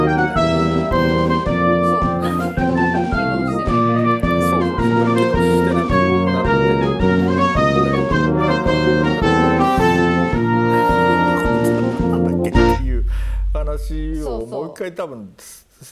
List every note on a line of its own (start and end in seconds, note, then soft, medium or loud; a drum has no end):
0.00 0.26 D#2 loud
0.00 0.32 F#3 medium
0.00 1.42 A#3 loud
0.07 0.12 G5 loud
0.07 0.18 G5 loud
0.07 0.12 G6 loud
0.17 0.24 A#3 medium
0.17 0.23 C4 medium
0.17 0.23 F#4 medium
0.17 0.34 F#5 loud
0.17 0.36 F#5 medium
0.17 0.23 F#6 medium
0.17 snare medium
0.35 0.82 E2 loud
0.35 1.46 G3 medium
0.35 0.87 E5 loud
0.35 0.88 E5 loud
0.35 0.87 E6 loud
0.35 concert bass drum medium
0.35 snare medium
0.53 0.60 A#3 medium
0.53 0.60 C4 medium
0.53 0.60 G4 medium
0.71 0.79 A#3 medium
0.71 0.78 C4 medium
0.71 0.78 G4 medium
0.90 1.37 E2 medium
0.90 1.25 C5 medium
0.90 1.27 C5 loud
0.90 1.25 C6 loud
0.90 concert bass drum medium
0.90 snare medium
1.10 1.16 A#3 medium
1.10 1.16 C4 medium
1.10 1.16 G4 medium
1.28 1.35 A#3 medium
1.28 1.35 C4 medium
1.28 1.35 G4 medium
1.28 1.45 C5 medium
1.28 1.46 C6 medium
1.45 1.93 F2 medium
1.45 1.98 F3 medium
1.45 1.94 A#3 medium
1.45 2.16 D5 loud
1.45 2.16 D5 medium
1.45 2.17 D6 medium
1.45 concert bass drum medium
1.45 snare medium
1.45 crash soft
1.65 1.72 A#3 medium
1.65 1.72 D4 medium
1.65 1.72 F4 medium
1.85 1.91 A#3 medium
1.85 1.92 D4 medium
1.85 1.91 F4 medium
1.99 2.49 F2 medium
1.99 2.26 C4 medium
1.99 concert bass drum medium
1.99 snare medium
2.21 2.28 A#3 medium
2.21 2.28 D4 medium
2.21 2.28 F4 medium
2.21 2.39 D#5 medium
2.21 2.40 D#5 medium
2.21 2.28 D#6 medium
2.30 2.39 D4 medium
2.38 2.46 A#3 medium
2.38 2.46 C4 medium
2.38 2.46 D4 medium
2.38 2.46 F4 medium
2.38 2.48 F5 medium
2.38 2.58 F5 medium
2.38 2.46 F6 medium
2.38 snare soft
2.57 3.04 F2 medium
2.57 2.91 C4 medium
2.57 2.66 G5 medium
2.57 2.67 G5 medium
2.57 2.63 G6 medium
2.57 concert bass drum medium
2.57 snare medium
2.75 2.83 A3 medium
2.75 2.83 C4 medium
2.75 2.83 F4 medium
2.75 2.93 A5 medium
2.75 2.94 A5 medium
2.75 2.81 A6 medium
2.93 3.02 A3 medium
2.93 3.13 A#3 medium
2.93 3.02 C4 medium
2.93 3.01 F4 medium
2.93 3.12 G5 medium
2.93 3.03 G5 medium
2.93 2.99 G6 medium
3.12 3.59 C2 medium
3.12 3.39 A3 medium
3.12 3.47 F5 medium
3.12 3.48 F5 medium
3.12 3.49 F6 medium
3.12 concert bass drum medium
3.12 snare medium
3.32 3.39 A3 medium
3.32 3.39 C4 medium
3.32 3.39 F4 medium
3.42 3.50 C4 medium
3.48 3.57 A3 medium
3.48 3.58 A#3 medium
3.48 3.56 C4 medium
3.48 3.56 F4 medium
3.48 3.68 D#5 medium
3.48 3.70 D#6 medium
3.66 4.15 A#2 medium
3.66 5.85 F3 medium
3.66 5.85 A#3 medium
3.66 3.80 D5 loud
3.66 3.96 D5 loud
3.66 3.94 D6 medium
3.66 concert bass drum medium
3.66 snare medium
3.66 crash medium
3.87 3.94 A#3 medium
3.87 3.93 F4 medium
3.95 4.04 D#5 medium
3.95 4.07 D#5 medium
3.95 3.99 D#6 medium
4.04 4.11 A#3 medium
4.04 4.11 F4 medium
4.04 4.22 D5 medium
4.04 4.14 D5 loud
4.04 4.21 D6 medium
4.22 4.70 F2 medium
4.22 4.58 D5 loud
4.22 4.63 D6 loud
4.22 concert bass drum medium
4.22 snare medium
4.41 4.48 A#3 medium
4.41 4.48 F4 medium
4.60 4.67 A#3 medium
4.60 4.66 F4 medium
4.60 4.79 C5 medium
4.60 4.80 C6 medium
4.60 snare medium
4.78 5.25 A#2 medium
4.78 5.06 A#4 loud
4.78 5.07 A#4 loud
4.78 5.06 A#5 medium
4.78 concert bass drum medium
4.78 snare medium
4.96 5.03 A#3 medium
4.96 5.03 F4 medium
5.06 5.11 D5 medium
5.06 5.16 D5 medium
5.06 5.15 D6 medium
5.15 5.22 A#3 medium
5.15 5.22 F4 medium
5.15 5.33 C5 loud
5.15 5.22 C6 medium
5.34 5.81 F2 medium
5.34 5.69 A#4 loud
5.34 5.73 A#5 medium
5.34 concert bass drum medium
5.34 snare medium
5.51 5.59 A#3 medium
5.51 5.59 F4 medium
5.71 5.78 A#3 medium
5.71 5.79 F4 medium
5.71 5.80 D5 medium
5.71 5.90 D6 medium
5.89 6.36 F#2 medium
5.89 8.08 F#3 medium
5.89 8.08 A#3 medium
5.89 6.24 C#5 loud
5.89 6.25 C#5 loud
5.89 6.26 C#6 loud
5.89 concert bass drum medium
5.89 snare medium
5.89 crash soft
6.08 6.15 A#3 medium
6.08 6.15 F#4 medium
6.26 6.33 A#3 medium
6.26 6.34 F#4 medium
6.26 6.44 C5 loud
6.26 6.46 C5 loud
6.26 6.43 C6 medium
6.44 6.92 C#2 medium
6.44 6.80 A#4 loud
6.44 6.83 A#5 loud
6.44 concert bass drum medium
6.44 snare medium
6.63 6.70 A#3 medium
6.63 6.70 F#4 medium
6.81 6.89 A#3 medium
6.81 6.89 F#4 medium
6.81 6.91 G#4 medium
6.81 7.01 G#5 loud
6.81 snare medium
7.00 7.47 F#2 loud
7.00 7.13 A#4 loud
7.00 7.27 A#4 loud
7.00 7.29 A#5 loud
7.00 concert bass drum medium
7.00 snare medium
7.19 7.26 A#3 medium
7.19 7.26 F#4 medium
7.28 7.33 C5 loud
7.28 7.39 C5 medium
7.28 7.36 C6 loud
7.36 7.44 A#3 medium
7.36 7.43 F#4 medium
7.36 7.46 C#5 loud
7.36 7.55 C#5 loud
7.36 7.55 C#6 loud
7.55 8.03 C#2 loud
7.55 7.90 D#5 loud
7.55 7.91 D#5 loud
7.55 7.90 D#6 loud
7.55 concert bass drum medium
7.55 snare medium
7.73 7.80 A#3 medium
7.73 7.81 F#4 medium
7.91 7.99 A#3 medium
7.91 7.99 F#4 medium
7.91 8.00 C#5 medium
7.91 8.12 C#5 loud
7.91 7.99 C#6 loud
8.11 8.58 D#2 loud
8.11 9.18 F#3 loud
8.11 9.18 A#3 loud
8.11 8.24 C5 loud
8.11 8.17 C6 loud
8.11 concert bass drum medium
8.11 snare medium
8.11 crash soft
8.29 8.36 A#3 medium
8.29 8.36 C4 medium
8.29 8.36 F#4 medium
8.37 8.42 D5 loud
8.37 8.44 D5 loud
8.37 8.49 D6 loud
8.47 8.55 A#3 medium
8.47 8.55 C4 medium
8.47 8.55 F#4 medium
8.47 8.65 C5 loud
8.47 8.57 C5 loud
8.47 8.56 C6 loud
8.66 9.13 D#2 loud
8.66 9.01 C5 loud
8.66 9.01 C6 loud
8.66 concert bass drum medium
8.66 snare medium
8.85 8.92 A#3 medium
8.85 8.92 C4 medium
8.85 8.92 F#4 medium
9.02 9.11 A#3 medium
9.02 9.11 C4 medium
9.02 9.11 F#4 medium
9.02 9.20 A#4 loud
9.02 9.12 A#4 loud
9.02 9.22 A#5 loud
9.02 snare medium
9.22 9.64 E2 loud
9.22 9.78 G3 loud
9.22 10.29 C4 loud
9.22 9.56 A4 loud
9.22 9.57 A4 loud
9.22 9.61 A5 loud
9.22 concert bass drum medium
9.22 snare medium
9.41 9.47 A#3 medium
9.41 9.48 C4 medium
9.41 9.48 G4 medium
9.58 9.66 A#3 medium
9.58 9.66 C4 medium
9.58 9.67 G4 loud
9.58 9.76 G4 loud
9.58 9.66 G4 medium
9.58 9.77 G5 loud
9.77 10.24 F2 loud
9.77 10.30 F3 loud
9.77 10.30 A4 loud
9.77 10.11 A5 loud
9.77 concert bass drum medium
9.77 snare medium
9.96 10.03 F3 medium
9.96 10.03 C4 medium
9.96 10.03 F4 medium
10.15 10.22 F3 medium
10.15 10.22 C4 medium
10.15 10.22 F4 medium
10.32 10.79 A#2 loud
10.32 12.33 F3 medium
10.32 12.37 D4 medium
10.32 12.33 A#4 loud
10.32 12.37 A#4 loud
10.32 12.32 A#5 loud
10.32 concert bass drum medium
10.32 snare medium
10.32 crash soft
10.52 10.59 F3 medium
10.52 10.59 D4 medium
10.52 10.59 F4 medium
10.71 10.78 F3 medium
10.71 10.77 D4 medium
10.71 10.78 F4 medium
10.88 11.35 F2 medium
10.88 11.15 D4 medium
10.88 concert bass drum medium
10.88 snare medium
11.07 11.14 F3 medium
11.07 11.14 D4 medium
11.07 11.14 F4 medium
11.17 11.21 D#4 medium
11.26 11.33 F3 medium
11.26 11.34 D4 medium
11.26 11.33 D4 medium
11.26 11.33 F4 medium
11.26 snare soft
11.43 11.91 A#2 medium
11.43 11.78 D4 loud
11.43 concert bass drum medium
11.43 snare medium
11.62 11.69 F3 medium
11.62 11.69 D4 medium
11.62 11.69 F4 medium
11.81 11.88 F3 medium
11.81 11.90 C4 medium
11.81 11.88 D4 medium
11.81 11.88 F4 medium
11.99 12.46 F2 medium
11.99 12.26 A#3 medium
11.99 concert bass drum medium
11.99 snare medium
12.18 12.25 F3 medium
12.18 12.25 D4 medium
12.18 12.25 F4 medium
12.30 12.34 D4 medium
12.38 12.44 F3 medium
12.38 12.46 C4 medium
12.38 12.45 D4 medium
12.38 12.44 F4 medium
12.54 12.71 A#2 loud
12.54 12.71 F3 loud
12.54 12.71 D4 loud
12.54 12.72 D4 medium
12.54 12.72 F4 loud
12.54 12.71 A#4 loud
12.54 12.72 A#4 loud
12.54 12.75 A#5 loud
12.54 concert bass drum loud
12.54 snare loud
12.54 crash medium